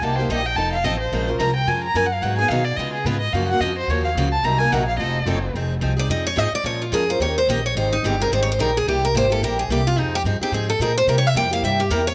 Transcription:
0.01 C2 C3 G3 A#3 D#4 G4 A5
0.18 A#3 D#4 G4 C5
0.28 A#1 C3 G3 A#3 D#4 G4 D#5
0.46 G5
0.56 F1 F3 C4 D#4 A4 A5
0.73 F5
0.84 A1 F3 C4 D#4 A4 D#5
0.99 C5
1.12 A#1 F3 G#3 C#4 F4 A#4
1.28 C#4 F4 A#4
1.38 C2 F3 G#3 C#4 F4 A#4 A#5
1.56 G5
1.66 F2 F3 G#3 C#4 F4 A#4 G#5
1.84 A#5
1.94 F#2 F3 G#3 C#4 F4 A#4 G#5
2.06 F#5
2.13 F5
2.22 G#2 D#3 F#3 B3 D#4 G#4 F#5
2.37 B3 D#4 G#4 G#5
2.48 B2 D#3 F#3 B3 D#4 G#4 F5
2.64 D5
2.76 C#3 G#3 B3 F4 G#4 D#5
2.93 G#4
3.04 G#2 C#3 G#3 B3 F4 G#4 B4
3.21 D#5
3.33 F#2 C#3 F3 A#3 C#4 F#4 F5
3.48 C#4 F#4 F#5
3.53 A#3
3.60 F2 C#3 F3 A#3 C#4 F#4 D#5
3.78 C5
3.87 D#2 C#3 F3 A#3 C#4 F#4 C#5
4.04 F5
4.15 C#2 C#3 F3 A#3 C#4 F#4
4.32 A5
4.43 C2 C3 F#3 A#3 D#4 A#4 A#5
4.59 A#3 D#4 A#4 G#5
4.70 A#1 C3 F#3 A#3 D#4 A#4 F#5
4.88 F5
4.97 F1 F3 C4 D#4 A4 D#5
5.26 F#1 F3 C4 D#4 A4
5.54 F1 F3 C4 D#4 G#4
5.81 C2 F3 C4 D#4 G#4
5.97 C4 D#4 G#4 D5
6.09 F2 F3 C4 D#4 G#4 D#5
6.27 C#5
6.36 G#2 F3 C4 D#4 G#4 D#5
6.52 D5, muted upright bass stroke
6.64 A#2 F3 G#3 C#4 F4 A#4 C#5
6.82 F4
6.92 F2 F3 G#3 C#4 F4 G#4 A#4
7.09 C#4 F4 A#4 C5
7.19 D#2 D#3 A#3 C#4 G4 A#4 C#5
7.38 C5
7.47 A#1 D#3 A#3 C#4 G4 A#4 D#5
7.66 C#5
7.75 G#1 D#3 G3 C4 D#4 G#4 C5
7.93 D#4
8.03 G1 D#3 G3 C4 D#4 G4 G#4
8.20 C4 D#4 G#4 A#4
8.31 G#1 D#3 G3 C4 D#4 G#4 C5
8.43 C#5
8.52 C5
8.59 A#1 D#3 G3 C4 D#4 G#4 A#4
8.77 G#4
8.86 C2 C3 G3 A#3 E4 G4
9.05 A#4
9.14 G#1 C3 G3 A#3 E4 G4 C5
9.30 A#3 E4 G4 A4
9.42 A#1 C3 G3 A#3 E4 G4 A#4
9.59 G#4
9.68 C2 C3 G3 A#3 E4 G4
9.87 F4
9.97 F2 F3 C4 D#4 G#4
10.15 G4
10.24 G2 F3 C4 D#4 G#4
10.40 C4 D#4 G4 G#4, muted upright bass stroke
10.51 G#2 F3 C4 D#4 G#4
10.70 A4
10.79 A#2 F3 C4 D#4 G#4 A#4
10.97 C5
11.07 C3 G3 A#3 E4 G4 A#4
11.18 C#5
11.27 E5
11.34 F2 C3 G3 A#3 E4 G4 G5
11.51 A#3 E4 G4 F5
11.62 G2 C3 G3 A#3 E4 G4 E5
11.80 G4
11.90 E2 C3 G3 A#3 E4 G4 A#4
12.07 C#5

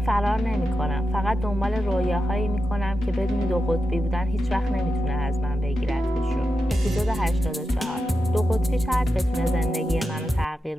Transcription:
Already playing: A1
0.26 B3
0.38 B3
0.54 C4
0.66 F#3
1.64 B3
1.76 B3
1.91 C4
2.04 F#3
3.01 B3
3.14 B3
3.29 C4
3.41 F#3
4.39 B3
4.51 B3
4.66 C4
4.79 F#3
5.76 B3
5.89 E4
6.04 F#4
6.16 B3
6.31 C4
6.44 C4
6.59 C4
6.71 A1 F#3, kick, crash, shaker
6.86 mid tom, shaker
6.99 kick, shaker
7.14 A1, shaker
7.27 shaker
7.42 shaker
7.54 shaker
7.69 A1 B3, shaker
7.81 B3, snare, shaker
7.97 C4, shaker
8.09 E2 F#3, mid tom, shaker
8.25 shaker
8.37 shaker
8.52 A1, shaker
8.65 shaker
8.80 shaker
8.92 A1, shaker
9.07 B3, mid tom, shaker
9.19 B3, kick, shaker
9.34 A1 C4, shaker
9.46 F#3, shaker
9.62 shaker
9.74 shaker
9.89 A1, shaker
10.01 snare, mid tom, shaker
10.17 shaker
10.29 E2, kick, mid tom, shaker

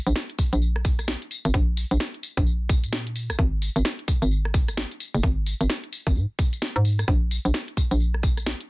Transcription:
0.07 A#1, closed hi-hat, tambourine
0.16 snare, tambourine
0.30 closed hi-hat
0.39 kick, open hi-hat, tambourine
0.53 A#1, closed hi-hat, tambourine
0.62 tambourine
0.76 cross-stick
0.85 kick, open hi-hat, tambourine
0.99 cross-stick, closed hi-hat, tambourine
1.08 snare
1.22 closed hi-hat
1.31 open hi-hat, tambourine
1.45 G#1, closed hi-hat, tambourine
1.54 A#1, kick, tambourine
1.77 open hi-hat, tambourine
1.91 A#1, closed hi-hat, tambourine
2.00 snare, tambourine
2.14 closed hi-hat
2.23 open hi-hat, tambourine
2.37 A#1, kick, closed hi-hat, tambourine
2.46 tambourine
2.69 kick, open hi-hat, tambourine
2.84 A#2, closed hi-hat, tambourine
2.93 snare
3.07 closed hi-hat
3.16 open hi-hat, tambourine
3.30 G#1, cross-stick, closed hi-hat, tambourine
3.39 G#1, kick, tambourine
3.62 open hi-hat, tambourine
3.76 G#1, closed hi-hat, tambourine
3.85 snare
3.99 closed hi-hat
4.08 kick, open hi-hat, tambourine
4.22 G#1, closed hi-hat, tambourine
4.31 tambourine
4.45 cross-stick
4.54 kick, open hi-hat, tambourine
4.68 cross-stick, closed hi-hat, tambourine
4.77 snare
4.91 closed hi-hat
5.00 open hi-hat, tambourine
5.14 F#1, closed hi-hat, tambourine
5.23 G#1, kick, tambourine
5.46 open hi-hat, tambourine
5.61 G#1, closed hi-hat, tambourine
5.70 snare, tambourine
5.84 closed hi-hat
5.93 open hi-hat, tambourine
6.07 G#1, kick, closed hi-hat, tambourine
6.16 G#2, tambourine
6.39 kick, open hi-hat, tambourine
6.53 closed hi-hat, tambourine
6.62 snare, tambourine
6.76 G#2, closed hi-hat
6.85 open hi-hat, tambourine
6.99 cross-stick, closed hi-hat, tambourine
7.08 A#1, kick, tambourine
7.31 open hi-hat, tambourine
7.45 A#1, closed hi-hat, tambourine
7.54 snare, tambourine
7.68 closed hi-hat
7.77 kick, open hi-hat, tambourine
7.91 A#1, closed hi-hat, tambourine
8.00 tambourine
8.14 cross-stick
8.23 kick, open hi-hat, tambourine
8.37 cross-stick, closed hi-hat, tambourine
8.46 snare, tambourine
8.61 closed hi-hat

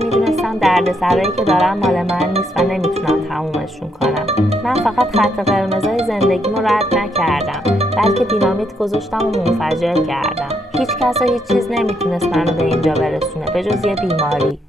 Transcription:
Already playing: D4
0.01 G#4
0.12 C3 G4
0.27 D#4
0.38 F4
0.63 D3 B4
0.77 G4
0.86 G#4
1.10 C3 C4 A#4
1.24 D5
1.38 C5
1.47 D#3 D5
1.60 D#5
1.83 C3 B3 G5
2.09 F5
2.20 D3 D#5
2.36 D5
2.58 C3 C4 C5
2.84 G4
2.96 G#4
3.08 D#3 G4
3.54 D3
4.02 C3 C4 C5
4.17 D#5
4.28 D5
4.37 G#2
4.52 D#5
4.75 F3 D4 F5
5.01 D#5
5.14 G#3 D5
5.24 C5
5.47 B2 D4 D5
5.72 D#5
5.83 D3 G5
5.99 F5
6.21 C3 C4 G4
6.44 C5
6.57 C4
6.69 A#4
6.81 D5
6.91 F3 C4 C5
7.16 D5
7.28 F2
7.41 D#5
7.54 G5
7.65 G2 B3 F5
7.81 D5
7.92 D#5
8.03 G3 D5
8.16 B4
8.30 D5
8.41 C3 C4 C5
8.94 D3
9.20 G4
9.34 A#4
9.46 A#2 C5
9.71 B4
9.96 D#3 C5
10.24 D5
10.37 F5
10.50 D#5
10.74 D3 F5
10.89 D5
11.02 D#5
11.16 D5
11.28 C5
11.50 G3 B4
11.77 G4
11.89 G#4
12.01 G4
12.22 F3 F4
12.34 D#3
12.47 D3 B4
12.60 C3
12.71 B2 G#4
12.83 D#3
12.95 C3 A#4
13.22 C5
13.47 D#5
13.70 B2 G5
13.84 D#5
13.97 F5
14.10 D#5
14.19 D5
14.32 B4
14.40 C3 C5

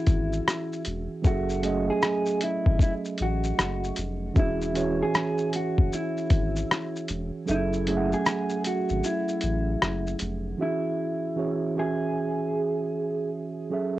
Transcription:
Already playing: E3 C#4 E4 F#4 G#4 E5
0.06 G#1, kick, closed hi-hat, shaker
0.32 shaker
0.48 cross-stick, shaker
0.72 shaker
0.85 E1, closed hi-hat, shaker
1.22 F#1 F#3 C#4 G#4 A4 E5, kick, shaker
1.27 F#4
1.49 shaker
1.62 F#3 A3 C#4 G#4 D#5, closed hi-hat, shaker
1.90 G#4
2.02 cross-stick, shaker
2.26 shaker
2.41 E4, closed hi-hat, shaker
2.66 G#1, kick
2.79 E4, kick, shaker
3.05 shaker
3.18 A1, closed hi-hat, shaker
3.22 F#4
3.44 shaker
3.59 F#1, cross-stick, shaker
3.84 shaker
3.96 F1, closed hi-hat, shaker
4.34 E1 E3 C#4 F#4 G#4 E5, kick, shaker
4.39 E4
4.61 shaker
4.74 E3 C#4 F#4 G#4 C#5, closed hi-hat, shaker
5.02 G#4
5.14 cross-stick, shaker
5.38 shaker
5.53 F#4, closed hi-hat, shaker
5.78 F#1, kick
5.92 E4, shaker
6.17 shaker
6.30 G#1, kick, closed hi-hat, shaker
6.56 shaker
6.71 cross-stick, shaker
6.96 shaker
7.08 E1, closed hi-hat, shaker
7.46 F#1 F#3 C#4 G#4 A4 E5, shaker
7.51 E4
7.73 shaker
7.87 F#3 A3 C#4 G#4 E5, closed hi-hat, shaker
7.97 F#5
8.12 G#4, shaker
8.26 cross-stick, shaker
8.49 shaker
8.64 F#4, closed hi-hat, shaker
8.89 G#1, shaker
9.04 E4, shaker
9.28 shaker
9.41 A1, closed hi-hat, shaker
9.82 F#1, cross-stick, shaker
10.07 shaker
10.19 F1, closed hi-hat, shaker
10.57 E3 C#4 F#4 G#4 E5
10.62 E4
11.36 E3 C#4 F#4 G#4 C#5
11.75 E3 C#4 F#4 G#4 E5
11.79 G#4
13.70 F#3 C#4 G#4 A4 E5

